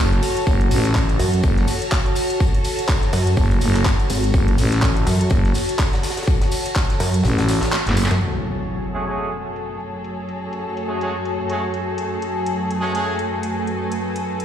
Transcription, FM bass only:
0.00 0.21 F#1 loud
0.47 0.69 F#1 loud
0.71 1.18 A1 loud
1.44 1.66 F#1 loud
3.37 3.60 F#1 loud
3.61 3.84 F#1 loud
4.34 4.57 F#1 loud
4.58 5.05 A1 loud
5.31 5.53 F#1 loud
7.24 7.60 A1 loud
7.87 8.09 F#1 loud

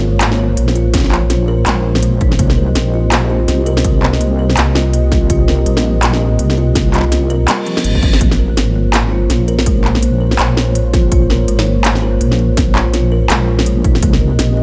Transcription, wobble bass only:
0.00 0.56 G#1 loud
0.57 1.65 A#1 medium
1.66 2.20 A#1 loud
2.21 2.38 A#1 medium
2.39 2.74 C2 loud
2.75 3.47 A#1 loud
3.48 4.56 C2 loud
4.57 5.29 C2 loud
5.30 5.65 C2 loud
5.66 6.38 A#1 loud
6.39 7.47 C2 loud
7.84 8.20 G1 medium
8.21 8.56 A#1 loud
8.57 9.29 G#1 medium
9.30 10.38 A#1 loud
10.39 11.10 A#1 loud
11.12 11.47 A#1 loud
11.48 12.20 G#1 loud
12.21 13.29 A#1 loud
13.30 13.83 A#1 loud
13.84 14.01 A#1 loud
14.03 14.38 C2 medium
14.39 14.63 A#1 loud

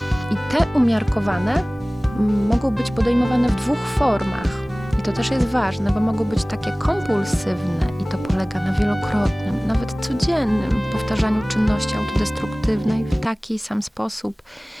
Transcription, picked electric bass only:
0.12 0.51 G1 medium
0.60 0.80 G1 loud
0.83 1.03 G1 loud
1.08 1.28 G1 loud
1.32 1.52 G1 loud
1.57 1.76 G1 loud
1.80 2.00 B1 medium
2.04 2.44 C2 loud
2.53 2.72 C2 loud
2.76 2.96 C2 medium
3.00 3.20 C2 loud
3.24 3.44 C2 loud
3.49 3.69 C2 loud
3.73 3.92 B1 medium
3.97 4.36 C2 loud
4.45 4.65 C2 loud
4.69 4.88 C2 medium
4.93 5.13 C2 medium
5.16 5.36 C2 medium
5.41 5.61 C2 medium
5.65 5.85 F#1 medium
5.89 6.29 G1 loud
6.37 6.57 G1 loud
6.61 6.81 G1 medium
6.85 7.05 G1 loud
7.09 7.29 G1 medium
7.34 7.53 G1 loud
7.57 7.77 F#1 medium
7.82 8.21 G1 loud
8.30 8.50 G1 loud
8.54 8.74 G1 medium
8.78 8.98 G1 medium
9.03 9.22 G1 loud
9.26 9.46 G1 loud
9.50 9.70 B1 medium
9.74 10.14 C2 loud
10.23 10.43 C2 loud
10.48 10.67 C2 medium
10.71 10.90 C2 loud
10.95 11.15 C2 medium
11.20 11.39 C2 loud
11.43 11.63 C2 medium
11.67 12.07 D2 loud
12.16 12.35 D2 loud
12.40 12.59 D2 loud
12.64 12.83 D2 loud
12.88 13.08 D2 loud
13.12 13.26 D2 medium

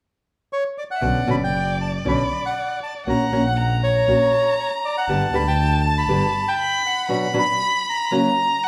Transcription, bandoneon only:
0.53 0.64 C#5 medium
0.78 0.84 D5 medium
0.91 1.30 F#5 medium
1.31 1.36 B5 medium
1.44 1.78 G5 medium
1.81 1.92 A5 medium
2.09 2.46 B5 medium
2.46 2.80 F#5 medium
2.83 2.94 A5 medium
3.09 3.43 A#5 medium
3.47 3.81 F#5 medium
3.83 4.55 C#5 medium
4.60 4.71 C#5 medium
4.85 4.96 D5 medium
4.98 5.36 F#5 medium
5.35 5.47 B5 medium
5.48 5.82 G5 medium
5.87 5.98 A5 medium
5.98 6.48 B5 medium
6.48 6.82 G5 medium
6.86 7.32 F#5 medium
7.39 7.84 B5 medium
7.89 8.68 A#5 medium

